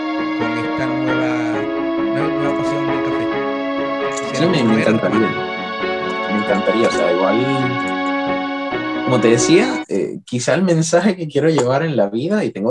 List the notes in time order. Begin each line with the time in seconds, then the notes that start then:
Already playing: D#4 C#5 F5
0.18 A#1 A#2 F4
0.40 A#2 A#4
0.62 A#1 A#2 A#4
0.86 A#2 F4
1.07 A#1 A#2 A#4
1.52 C#2 C#3 E4 G#4 C#5 E5
1.75 C#3 G#4
1.97 C#2 C#3 E4
2.19 C#3 G#4
2.42 C#2 C#3 G#4
2.65 C#3 E4
2.87 C#2 C#3 G#4
3.10 C#3 G#4
3.31 C#2 C#3 C#4 G#4
3.77 C#2 C#3 E4
3.99 C#3 G#4
4.22 C#2 C#3 A#3 G#4
4.46 C#3 E4
4.66 C#2 C#3 G#4
4.90 G#3
5.11 F#1 F#2 A3 F#4 C#5 F#5, taiko
5.35 F#2 F#4
5.57 F#1 F#2 C#4
5.80 F#2 F#4, taiko
6.02 F#1 F#2 F#4
6.25 F#2 C#4
6.48 F#1 F#2 F#4
6.70 F#2 F#4
6.90 F#1 F#2 C#4 F#4, taiko
7.37 F#1 F#2 C#4
7.60 F#2 F#4
7.81 F#1 F#2 F#4
8.05 F#2 C#4
8.27 F#1 F#2 F#4, taiko
8.71 B1 B2 D#4 F#4 F#5, taiko, cymbal swell
8.94 B2 F#4
9.16 B1 B2 D#4
9.38 B2 F#4, taiko
9.60 B1 B2 F#4 B4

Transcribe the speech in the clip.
con esta nueva, nueva, pasión del café. sí, me, encantaría. Me encantaría, o sea, igual, como te decía, eh, quizá el mensaje que quiero llevar en la vida, y tengo